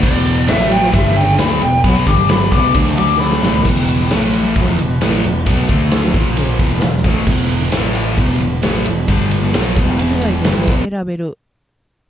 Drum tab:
CC |x---------------|----------------|x---------------|----------------|
RD |--x-x-x-x-x-x-x-|x-x-x-x-x-x-----|--x-x-x-x-x-x-x-|x-x-x-x-x-x-x-x-|
SD |----o-------o---|----o----o--ooo-|---oo-------o---|----o-------o---|
FT |----------------|---------------o|----------------|----------------|
BD |o-------o-------|o-o---o-o-------|o-------o-------|o-o---o---o---o-|

CC |x---------------|----------------|
RD |--x-x-x-x-x-x-x-|x-x-x-x-x-x-x-x-|
SD |----o-------o---|---oo-------oo--|
FT |----------------|----------------|
BD |o-------o-------|o-----o-------o-|